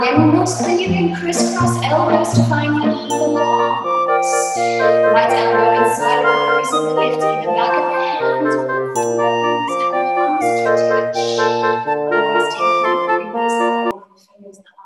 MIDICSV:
0, 0, Header, 1, 10, 480
1, 0, Start_track
1, 0, Key_signature, -2, "major"
1, 0, Tempo, 485830
1, 167, Time_signature, 6, 3, 24, 8
1, 7365, Tempo, 490597
1, 13679, End_track
2, 0, Start_track
2, 0, Title_t, "Flute"
2, 0, Program_c, 0, 73
2, 3065, Note_on_c, 0, 81, 59
2, 3124, Note_off_c, 0, 81, 0
2, 3318, Note_on_c, 0, 82, 47
2, 3779, Note_off_c, 0, 82, 0
2, 3785, Note_on_c, 0, 86, 55
2, 4021, Note_off_c, 0, 86, 0
2, 4035, Note_on_c, 0, 79, 51
2, 4513, Note_on_c, 0, 77, 53
2, 4528, Note_off_c, 0, 79, 0
2, 4759, Note_on_c, 0, 75, 58
2, 4774, Note_off_c, 0, 77, 0
2, 5223, Note_off_c, 0, 75, 0
2, 5229, Note_on_c, 0, 79, 67
2, 5288, Note_off_c, 0, 79, 0
2, 5466, Note_on_c, 0, 81, 58
2, 5914, Note_off_c, 0, 81, 0
2, 5920, Note_on_c, 0, 82, 72
2, 6155, Note_off_c, 0, 82, 0
2, 6160, Note_on_c, 0, 84, 73
2, 6632, Note_off_c, 0, 84, 0
2, 6640, Note_on_c, 0, 87, 69
2, 6699, Note_off_c, 0, 87, 0
2, 6887, Note_on_c, 0, 82, 59
2, 6946, Note_off_c, 0, 82, 0
2, 7117, Note_on_c, 0, 79, 53
2, 7358, Note_off_c, 0, 79, 0
2, 7371, Note_on_c, 0, 81, 55
2, 8081, Note_off_c, 0, 81, 0
2, 8834, Note_on_c, 0, 81, 58
2, 8893, Note_off_c, 0, 81, 0
2, 9064, Note_on_c, 0, 82, 52
2, 9546, Note_on_c, 0, 86, 60
2, 9561, Note_off_c, 0, 82, 0
2, 9778, Note_off_c, 0, 86, 0
2, 9784, Note_on_c, 0, 79, 53
2, 10261, Note_on_c, 0, 77, 50
2, 10276, Note_off_c, 0, 79, 0
2, 10498, Note_on_c, 0, 75, 52
2, 10512, Note_off_c, 0, 77, 0
2, 10968, Note_off_c, 0, 75, 0
2, 10980, Note_on_c, 0, 79, 66
2, 11039, Note_off_c, 0, 79, 0
2, 11204, Note_on_c, 0, 81, 52
2, 11664, Note_off_c, 0, 81, 0
2, 11684, Note_on_c, 0, 81, 78
2, 11743, Note_off_c, 0, 81, 0
2, 11919, Note_on_c, 0, 82, 61
2, 12377, Note_off_c, 0, 82, 0
2, 12383, Note_on_c, 0, 86, 78
2, 12641, Note_on_c, 0, 84, 62
2, 12655, Note_off_c, 0, 86, 0
2, 12868, Note_off_c, 0, 84, 0
2, 12874, Note_on_c, 0, 81, 58
2, 12933, Note_off_c, 0, 81, 0
2, 13125, Note_on_c, 0, 82, 58
2, 13679, Note_off_c, 0, 82, 0
2, 13679, End_track
3, 0, Start_track
3, 0, Title_t, "Violin section"
3, 0, Program_c, 1, 48
3, 651, Note_on_c, 1, 74, 42
3, 830, Note_off_c, 1, 74, 0
3, 1367, Note_on_c, 1, 74, 43
3, 1546, Note_off_c, 1, 74, 0
3, 2092, Note_on_c, 1, 75, 49
3, 2269, Note_off_c, 1, 75, 0
3, 2806, Note_on_c, 1, 75, 38
3, 2994, Note_off_c, 1, 75, 0
3, 13679, End_track
4, 0, Start_track
4, 0, Title_t, "Oboe"
4, 0, Program_c, 2, 68
4, 3315, Note_on_c, 2, 74, 37
4, 3399, Note_off_c, 2, 74, 0
4, 3546, Note_on_c, 2, 74, 38
4, 3632, Note_off_c, 2, 74, 0
4, 4029, Note_on_c, 2, 74, 36
4, 4115, Note_off_c, 2, 74, 0
4, 4277, Note_on_c, 2, 74, 40
4, 4361, Note_off_c, 2, 74, 0
4, 4739, Note_on_c, 2, 72, 42
4, 4826, Note_off_c, 2, 72, 0
4, 4971, Note_on_c, 2, 72, 38
4, 5060, Note_off_c, 2, 72, 0
4, 5456, Note_on_c, 2, 72, 44
4, 5542, Note_off_c, 2, 72, 0
4, 5687, Note_on_c, 2, 72, 41
4, 5774, Note_off_c, 2, 72, 0
4, 6163, Note_on_c, 2, 77, 45
4, 6250, Note_off_c, 2, 77, 0
4, 6409, Note_on_c, 2, 77, 42
4, 6495, Note_off_c, 2, 77, 0
4, 6880, Note_on_c, 2, 75, 39
4, 6967, Note_off_c, 2, 75, 0
4, 7126, Note_on_c, 2, 75, 36
4, 7213, Note_off_c, 2, 75, 0
4, 7601, Note_on_c, 2, 72, 38
4, 7690, Note_off_c, 2, 72, 0
4, 7837, Note_on_c, 2, 72, 35
4, 7928, Note_off_c, 2, 72, 0
4, 8337, Note_on_c, 2, 72, 33
4, 8425, Note_off_c, 2, 72, 0
4, 8570, Note_on_c, 2, 72, 35
4, 8660, Note_off_c, 2, 72, 0
4, 9057, Note_on_c, 2, 74, 38
4, 9145, Note_off_c, 2, 74, 0
4, 9304, Note_on_c, 2, 74, 38
4, 9389, Note_off_c, 2, 74, 0
4, 9782, Note_on_c, 2, 74, 35
4, 9867, Note_off_c, 2, 74, 0
4, 10016, Note_on_c, 2, 74, 39
4, 10102, Note_off_c, 2, 74, 0
4, 10497, Note_on_c, 2, 72, 38
4, 10581, Note_off_c, 2, 72, 0
4, 10741, Note_on_c, 2, 72, 41
4, 10823, Note_off_c, 2, 72, 0
4, 11211, Note_on_c, 2, 72, 40
4, 11294, Note_off_c, 2, 72, 0
4, 11449, Note_on_c, 2, 72, 44
4, 11531, Note_off_c, 2, 72, 0
4, 11925, Note_on_c, 2, 70, 46
4, 12007, Note_off_c, 2, 70, 0
4, 12152, Note_on_c, 2, 70, 48
4, 12237, Note_off_c, 2, 70, 0
4, 12630, Note_on_c, 2, 69, 42
4, 12717, Note_off_c, 2, 69, 0
4, 12865, Note_on_c, 2, 69, 41
4, 12954, Note_off_c, 2, 69, 0
4, 13378, Note_on_c, 2, 74, 35
4, 13463, Note_off_c, 2, 74, 0
4, 13627, Note_on_c, 2, 74, 34
4, 13679, Note_off_c, 2, 74, 0
4, 13679, End_track
5, 0, Start_track
5, 0, Title_t, "Clarinet"
5, 0, Program_c, 3, 71
5, 3299, Note_on_c, 3, 70, 34
5, 3386, Note_off_c, 3, 70, 0
5, 3540, Note_on_c, 3, 70, 35
5, 3628, Note_off_c, 3, 70, 0
5, 4033, Note_on_c, 3, 70, 37
5, 4118, Note_off_c, 3, 70, 0
5, 4264, Note_on_c, 3, 70, 38
5, 4351, Note_off_c, 3, 70, 0
5, 4762, Note_on_c, 3, 69, 39
5, 4844, Note_off_c, 3, 69, 0
5, 4995, Note_on_c, 3, 69, 41
5, 5078, Note_off_c, 3, 69, 0
5, 5464, Note_on_c, 3, 69, 45
5, 5548, Note_off_c, 3, 69, 0
5, 5695, Note_on_c, 3, 69, 42
5, 5780, Note_off_c, 3, 69, 0
5, 6166, Note_on_c, 3, 70, 39
5, 6253, Note_off_c, 3, 70, 0
5, 6410, Note_on_c, 3, 70, 40
5, 6496, Note_off_c, 3, 70, 0
5, 6894, Note_on_c, 3, 67, 39
5, 6978, Note_off_c, 3, 67, 0
5, 7142, Note_on_c, 3, 67, 37
5, 7225, Note_off_c, 3, 67, 0
5, 7614, Note_on_c, 3, 65, 36
5, 7700, Note_off_c, 3, 65, 0
5, 7852, Note_on_c, 3, 65, 33
5, 7939, Note_off_c, 3, 65, 0
5, 8092, Note_on_c, 3, 70, 50
5, 8202, Note_off_c, 3, 70, 0
5, 8335, Note_on_c, 3, 69, 38
5, 8444, Note_off_c, 3, 69, 0
5, 8590, Note_on_c, 3, 67, 35
5, 8822, Note_off_c, 3, 67, 0
5, 9063, Note_on_c, 3, 65, 35
5, 9149, Note_off_c, 3, 65, 0
5, 9310, Note_on_c, 3, 65, 35
5, 9394, Note_off_c, 3, 65, 0
5, 9797, Note_on_c, 3, 65, 36
5, 9878, Note_off_c, 3, 65, 0
5, 10014, Note_on_c, 3, 65, 37
5, 10101, Note_off_c, 3, 65, 0
5, 10496, Note_on_c, 3, 69, 35
5, 10581, Note_off_c, 3, 69, 0
5, 10725, Note_on_c, 3, 69, 38
5, 10811, Note_off_c, 3, 69, 0
5, 11206, Note_on_c, 3, 69, 46
5, 11289, Note_off_c, 3, 69, 0
5, 11445, Note_on_c, 3, 69, 40
5, 11528, Note_off_c, 3, 69, 0
5, 11915, Note_on_c, 3, 65, 41
5, 12000, Note_off_c, 3, 65, 0
5, 12145, Note_on_c, 3, 65, 43
5, 12232, Note_off_c, 3, 65, 0
5, 12647, Note_on_c, 3, 65, 43
5, 12730, Note_off_c, 3, 65, 0
5, 12891, Note_on_c, 3, 65, 40
5, 12975, Note_off_c, 3, 65, 0
5, 13373, Note_on_c, 3, 65, 36
5, 13459, Note_off_c, 3, 65, 0
5, 13621, Note_on_c, 3, 65, 37
5, 13679, Note_off_c, 3, 65, 0
5, 13679, End_track
6, 0, Start_track
6, 0, Title_t, "Violin section"
6, 0, Program_c, 4, 48
6, 646, Note_on_c, 4, 65, 41
6, 827, Note_off_c, 4, 65, 0
6, 1358, Note_on_c, 4, 65, 46
6, 1541, Note_off_c, 4, 65, 0
6, 2094, Note_on_c, 4, 65, 48
6, 2270, Note_off_c, 4, 65, 0
6, 2808, Note_on_c, 4, 65, 37
6, 2995, Note_off_c, 4, 65, 0
6, 13679, End_track
7, 0, Start_track
7, 0, Title_t, "Viola section"
7, 0, Program_c, 5, 48
7, 642, Note_on_c, 5, 58, 39
7, 826, Note_off_c, 5, 58, 0
7, 1355, Note_on_c, 5, 58, 49
7, 1539, Note_off_c, 5, 58, 0
7, 2081, Note_on_c, 5, 57, 46
7, 2263, Note_off_c, 5, 57, 0
7, 2815, Note_on_c, 5, 57, 40
7, 2998, Note_off_c, 5, 57, 0
7, 13679, End_track
8, 0, Start_track
8, 0, Title_t, "Bassoon"
8, 0, Program_c, 6, 70
8, 3061, Note_on_c, 6, 46, 46
8, 3664, Note_off_c, 6, 46, 0
8, 3793, Note_on_c, 6, 53, 47
8, 4390, Note_off_c, 6, 53, 0
8, 4502, Note_on_c, 6, 46, 50
8, 5102, Note_off_c, 6, 46, 0
8, 5221, Note_on_c, 6, 46, 54
8, 5813, Note_off_c, 6, 46, 0
8, 5921, Note_on_c, 6, 50, 56
8, 6521, Note_off_c, 6, 50, 0
8, 6649, Note_on_c, 6, 51, 55
8, 7247, Note_off_c, 6, 51, 0
8, 7359, Note_on_c, 6, 53, 50
8, 7968, Note_off_c, 6, 53, 0
8, 8104, Note_on_c, 6, 48, 43
8, 8706, Note_off_c, 6, 48, 0
8, 8833, Note_on_c, 6, 46, 51
8, 9427, Note_off_c, 6, 46, 0
8, 9556, Note_on_c, 6, 53, 50
8, 10143, Note_off_c, 6, 53, 0
8, 10267, Note_on_c, 6, 46, 51
8, 10853, Note_off_c, 6, 46, 0
8, 10981, Note_on_c, 6, 46, 54
8, 11562, Note_off_c, 6, 46, 0
8, 11677, Note_on_c, 6, 50, 60
8, 12269, Note_off_c, 6, 50, 0
8, 12394, Note_on_c, 6, 53, 56
8, 12997, Note_off_c, 6, 53, 0
8, 13120, Note_on_c, 6, 58, 48
8, 13679, Note_off_c, 6, 58, 0
8, 13679, End_track
9, 0, Start_track
9, 0, Title_t, "Cello section"
9, 0, Program_c, 7, 48
9, 160, Note_on_c, 7, 46, 44
9, 742, Note_off_c, 7, 46, 0
9, 887, Note_on_c, 7, 41, 48
9, 1458, Note_off_c, 7, 41, 0
9, 1603, Note_on_c, 7, 46, 58
9, 2178, Note_off_c, 7, 46, 0
9, 2327, Note_on_c, 7, 46, 55
9, 2912, Note_off_c, 7, 46, 0
9, 13679, End_track
10, 0, Start_track
10, 0, Title_t, "Drums"
10, 3065, Note_on_c, 9, 81, 31
10, 3163, Note_off_c, 9, 81, 0
10, 8834, Note_on_c, 9, 81, 30
10, 8931, Note_off_c, 9, 81, 0
10, 13679, End_track
0, 0, End_of_file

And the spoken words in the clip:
Then also you can crisscross elbows to find the eagle arms. Right elbow inside of the crease of the left, either back of the hands or the forearms and palms to touch. Otherwise, taking your previous line with the fingers and